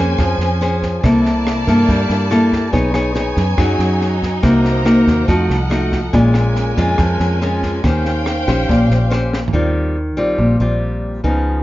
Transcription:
0.00 0.16 F2 loud
0.00 0.15 A#3 medium
0.00 0.57 C#4 medium
0.00 1.01 C#4 medium
0.00 0.57 G#4 medium
0.00 0.57 C5 medium
0.00 1.01 C5 medium
0.00 1.01 G#5 medium
0.18 0.38 F2 medium
0.18 1.01 F3 medium
0.18 kick medium
0.18 cross-stick medium
0.18 snare soft
0.38 0.98 F2 medium
0.38 snare soft
0.61 1.00 C#4 medium
0.61 1.00 G#4 medium
0.61 1.00 C5 medium
0.61 snare soft
0.82 kick soft
0.82 snare soft
1.02 1.63 C2 medium
1.02 1.86 C3 medium
1.02 2.72 A#3 medium
1.02 1.63 A#3 medium
1.02 2.71 E4 medium
1.02 1.64 E4 medium
1.02 1.64 A4 medium
1.02 2.71 D5 medium
1.02 2.71 A5 medium
1.02 kick medium
1.02 cross-stick medium
1.02 snare soft
1.25 snare soft
1.47 cross-stick medium
1.47 snare soft
1.67 1.87 G2 loud
1.67 2.27 A#3 medium
1.67 2.28 E4 medium
1.67 2.28 A4 medium
1.67 kick soft
1.67 snare soft
1.88 2.08 G2 medium
1.88 2.71 G3 medium
1.88 kick medium
1.88 snare soft
2.10 2.69 G2 medium
2.10 snare soft
2.30 2.70 A#3 medium
2.30 2.70 E4 medium
2.30 2.70 A4 medium
2.30 cross-stick medium
2.30 snare soft
2.52 kick soft
2.52 snare soft
2.72 3.33 B1 medium
2.72 3.56 B3 medium
2.72 6.10 D#4 medium
2.72 2.91 D#4 medium
2.72 2.91 G#4 medium
2.72 4.41 C#5 medium
2.72 2.91 C#5 medium
2.72 4.41 G#5 medium
2.72 kick medium
2.72 snare soft
2.94 3.12 D#4 medium
2.94 3.12 G#4 medium
2.94 3.12 C#5 medium
2.94 cross-stick medium
2.94 snare soft
3.15 3.42 D#4 medium
3.15 3.43 G#4 medium
3.15 3.43 C#5 medium
3.15 snare soft
3.37 3.57 F#2 loud
3.37 kick soft
3.37 snare soft
3.57 3.78 F#2 medium
3.57 4.41 F#3 medium
3.57 4.15 D#4 medium
3.57 4.15 G#4 medium
3.57 4.15 C#5 medium
3.57 kick medium
3.57 cross-stick medium
3.57 snare soft
3.79 4.39 F#2 medium
3.79 snare soft
4.01 snare soft
4.22 kick soft
4.22 snare soft
4.43 5.03 C2 loud
4.43 5.26 C3 medium
4.43 4.82 A#3 medium
4.43 4.82 D#4 medium
4.43 4.82 F#4 medium
4.43 5.27 C5 medium
4.43 5.28 A#5 medium
4.43 kick medium
4.43 cross-stick medium
4.43 snare soft
4.65 snare soft
4.85 5.26 A#3 medium
4.85 5.26 D#4 medium
4.85 5.27 F#4 medium
4.85 cross-stick medium
4.85 snare soft
5.07 5.27 D#2 loud
5.07 kick soft
5.07 snare soft
5.28 5.48 F2 loud
5.28 6.11 F3 medium
5.28 5.55 A3 medium
5.28 5.56 D#4 medium
5.28 5.56 F#4 medium
5.28 6.12 A4 medium
5.28 6.12 F#5 medium
5.28 kick medium
5.28 snare soft
5.49 6.09 C2 medium
5.49 snare soft
5.70 5.99 A3 medium
5.70 5.99 D#4 medium
5.70 5.99 F#4 medium
5.70 cross-stick medium
5.70 snare soft
5.92 kick soft
5.92 snare soft
6.13 6.73 A#1 loud
6.13 6.96 A#2 medium
6.13 6.74 G#3 medium
6.13 9.50 C#4 medium
6.13 6.74 C#4 medium
6.13 6.74 F4 medium
6.13 7.82 A#4 medium
6.13 7.82 G#5 medium
6.13 kick medium
6.13 snare soft
6.34 cross-stick medium
6.34 snare soft
6.56 snare soft
6.77 6.97 F2 loud
6.77 7.38 G#3 medium
6.77 7.38 C#4 medium
6.77 7.38 F4 medium
6.77 kick soft
6.77 snare soft
6.98 7.18 F2 medium
6.98 7.82 F3 medium
6.98 kick medium
6.98 cross-stick medium
6.98 snare soft
7.20 7.80 F2 loud
7.20 snare soft
7.41 7.80 G#3 medium
7.41 7.80 C#4 medium
7.41 7.81 F4 medium
7.41 snare soft
7.63 kick soft
7.63 snare soft
7.84 8.44 D#2 loud
7.84 8.67 D#3 medium
7.84 8.26 C#4 medium
7.84 8.26 G4 medium
7.84 9.53 C5 medium
7.84 8.27 C5 medium
7.84 9.53 F5 medium
7.84 9.53 G5 medium
7.84 kick medium
7.84 cross-stick medium
7.84 snare soft
8.05 snare soft
8.26 cross-stick medium
8.26 snare soft
8.47 8.67 A#1 loud
8.47 9.08 C#4 medium
8.47 9.08 G4 medium
8.47 9.08 C5 medium
8.47 kick soft
8.47 snare soft
8.69 8.89 A#1 medium
8.69 9.52 A#2 medium
8.69 kick medium
8.69 snare soft
8.90 9.50 A#1 medium
8.90 snare soft
9.11 9.38 C#4 medium
9.11 9.39 G4 medium
9.11 9.39 C5 medium
9.11 cross-stick medium
9.11 snare soft
9.33 snare soft
9.48 floor tom medium
9.53 10.17 D#2 medium
9.53 10.36 D#3 medium
9.53 9.96 G3 medium
9.53 9.96 C4 medium
9.53 9.96 F4 medium
10.17 10.37 A#1 medium
10.17 10.56 G3 medium
10.17 10.57 C4 medium
10.17 10.57 F4 medium
10.38 10.59 A#1 medium
10.38 11.22 A#2 medium
10.60 11.20 A#1 medium
10.60 11.21 G3 medium
10.60 11.21 C4 medium
10.60 11.21 F4 medium
11.24 11.63 C#2 medium
11.24 11.63 C#3 medium
11.24 11.63 F3 medium
11.24 11.63 B3 medium
11.24 11.63 D#4 medium

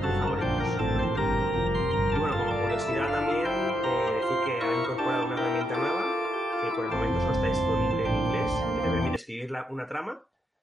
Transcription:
0.03 0.27 F#1 medium
0.03 0.27 F#2 medium
0.03 0.27 F#4 medium
0.03 0.19 A4 medium
0.03 0.27 A5 medium
0.22 0.39 A#4 medium
0.41 0.65 A#1 medium
0.41 0.65 A#2 medium
0.41 0.65 D4 medium
0.41 0.58 C5 medium
0.41 0.65 G5 medium
0.60 0.77 A#4 medium
0.79 1.03 A1 medium
0.79 1.03 A2 medium
0.79 1.03 C4 medium
0.79 0.96 A4 medium
0.79 1.03 A5 medium
0.99 1.15 C5 medium
1.17 1.41 G1 medium
1.17 1.40 G2 medium
1.17 2.15 G4 medium
1.17 2.15 A#4 medium
1.17 1.66 A#5 medium
1.55 1.79 F1 medium
1.55 1.79 F2 medium
1.75 1.91 C6 medium
1.93 2.17 G1 medium
1.93 2.16 G2 medium
1.93 2.09 A#5 medium
2.12 2.28 A5 medium
2.32 2.81 F4 medium
2.32 3.30 A4 medium
2.32 2.48 A5 medium
2.51 2.67 D5 medium
2.69 2.93 E5 medium
2.88 3.04 E4 medium
3.07 3.24 D4 medium
3.07 3.31 F5 medium
3.27 3.43 F4 medium
3.45 3.69 E4 medium
3.45 4.43 C5 medium
3.45 3.69 G5 medium
3.83 4.07 G4 medium
3.83 4.07 A#5 medium
4.22 4.46 F4 medium
4.22 4.46 C6 medium
4.61 4.84 E4 medium
4.61 4.84 A#4 medium
4.61 4.84 C#6 medium
4.98 5.22 D4 medium
4.98 5.22 G4 medium
4.98 5.22 A5 medium
5.37 5.61 E4 medium
5.37 5.61 A#4 medium
5.37 5.61 G5 medium
5.74 6.24 F4 medium
5.74 6.74 A4 medium
5.74 6.74 D6 medium
6.33 6.50 G4 medium
6.53 6.69 F4 medium
6.71 6.88 E4 medium
6.91 7.08 A1 medium
6.91 7.08 A2 medium
6.91 7.90 C4 medium
6.91 8.90 C5 medium
6.91 7.90 A5 medium
7.09 7.26 F1 medium
7.09 7.26 F2 medium
7.29 7.53 G1 medium
7.29 7.53 G2 medium
7.67 7.91 A1 medium
7.67 7.91 A2 medium
8.05 8.29 A#1 medium
8.05 8.29 A#2 medium
8.05 8.55 D4 medium
8.05 9.05 G5 medium
8.44 8.68 D2 medium
8.44 8.68 D3 medium
8.62 8.79 A#3 medium
8.83 9.07 E2 medium
8.83 9.07 E3 medium
8.83 9.00 C4 medium
9.03 9.16 D4 medium

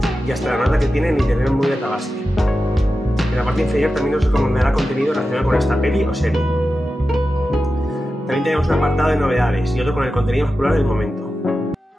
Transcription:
0.00 0.54 B1 medium
0.00 5.50 F#3 medium
0.00 0.24 G#3 loud
0.00 5.50 G#3 medium
0.00 5.50 B3 medium
0.00 0.24 D#4 loud
0.00 0.25 F#4 loud
0.00 5.50 F#4 medium
0.00 0.14 F#4 loud
0.00 0.25 A#4 loud
0.00 0.26 B4 loud
0.00 snare loud
0.00 clap medium
0.00 closed hi-hat medium
0.00 maracas medium
0.39 0.61 G#3 medium
0.39 0.62 D#4 medium
0.39 0.62 F#4 medium
0.39 4.72 G#4 medium
0.39 0.63 A#4 medium
0.39 0.63 C#5 medium
0.39 closed hi-hat medium
0.39 maracas soft
0.64 1.11 A#1 medium
0.64 1.11 G#3 medium
0.64 1.11 D#4 medium
0.64 1.12 F#4 medium
0.64 1.12 A#4 medium
0.64 1.13 C#5 medium
0.64 kick medium
0.80 closed hi-hat medium
0.80 maracas medium
1.19 1.52 A#1 medium
1.19 2.22 G#3 medium
1.19 2.22 D#4 medium
1.19 2.23 F#4 medium
1.19 2.23 A#4 medium
1.19 2.24 C#5 medium
1.19 kick medium
1.19 closed hi-hat medium
1.19 high woodblock medium
1.19 maracas soft
1.46 closed hi-hat soft
1.60 snare loud
1.60 clap medium
1.60 closed hi-hat medium
1.60 maracas medium
1.85 high woodblock soft
1.98 closed hi-hat medium
1.98 maracas soft
2.26 2.36 F#1 medium
2.37 2.93 G#1 loud
2.37 3.40 G#3 loud
2.37 3.41 D#4 loud
2.37 3.41 F#4 loud
2.37 3.42 A#4 loud
2.37 2.48 C5 loud
2.37 kick medium
2.37 closed hi-hat medium
2.37 maracas medium
2.48 3.45 C#5 loud
2.77 kick medium
2.77 closed hi-hat medium
2.77 maracas soft
3.05 3.84 A#1 medium
3.17 snare loud
3.17 clap medium
3.17 closed hi-hat medium
3.17 maracas medium
3.55 3.78 G#3 medium
3.55 3.78 D#4 medium
3.55 3.78 F#4 medium
3.55 3.79 A#4 medium
3.55 closed hi-hat medium
3.55 maracas soft
3.60 3.79 C#5 medium
3.82 4.27 G#1 medium
3.82 4.28 G#3 medium
3.82 4.28 D#4 medium
3.82 4.29 F#4 medium
3.82 4.29 A#4 medium
3.82 4.30 C#5 medium
3.96 closed hi-hat medium
3.96 maracas medium
4.22 kick medium
4.34 4.69 G#1 medium
4.34 5.04 G#3 medium
4.34 5.04 D#4 medium
4.34 5.05 F#4 medium
4.34 5.05 A#4 medium
4.34 5.06 B4 loud
4.34 closed hi-hat medium
4.34 high woodblock medium
4.34 maracas soft
4.61 kick medium
4.76 snare medium
4.76 clap medium
4.76 closed hi-hat medium
4.76 maracas medium
5.01 high woodblock soft
5.14 5.49 G#3 medium
5.14 5.50 D#4 medium
5.14 5.50 F#4 medium
5.14 5.51 A#4 medium
5.14 closed hi-hat medium
5.14 maracas soft
5.18 5.51 C#5 medium
5.42 5.52 B1 medium
5.52 6.09 C#2 loud
5.52 6.85 C#3 loud
5.52 11.74 F#3 medium
5.52 6.86 G#3 loud
5.52 8.67 B3 medium
5.52 6.86 D#4 loud
5.52 6.86 E4 loud
5.52 11.74 F#4 medium
5.52 6.87 F#4 loud
5.52 6.87 B4 loud
5.52 8.67 D#5 medium
6.20 6.86 D#2 medium
6.34 7.04 B4 loud
7.00 7.43 C#2 medium
7.09 7.13 A#4 medium
7.14 7.53 B4 loud
7.50 7.85 C#2 loud
7.50 8.53 C#3 medium
7.50 8.53 G#3 medium
7.50 8.54 D#4 medium
7.50 8.54 E4 medium
7.50 8.54 F#4 medium
7.50 8.31 G#4 medium
7.50 8.55 B4 medium
8.32 8.72 G#4 medium
8.57 8.68 E1 medium
8.70 9.25 F#1 loud
8.70 10.02 F#3 loud
8.70 11.74 G#3 medium
8.70 11.74 C#4 medium
8.70 10.03 C#4 loud
8.70 10.03 E4 medium
8.70 9.46 F#4 medium
8.70 10.04 G#4 loud
8.70 10.04 A#4 loud
9.37 10.02 A#1 medium
10.16 10.59 G#1 medium
10.65 11.01 G#1 loud
10.65 11.35 F#3 medium
10.65 11.35 C#4 medium
10.65 11.36 E4 medium
10.65 11.36 G#4 medium
10.65 11.37 C#5 medium
11.44 11.74 F#3 medium
11.44 11.74 C#4 medium
11.44 11.74 E4 medium
11.44 11.74 G#4 medium
11.44 11.74 C#5 medium

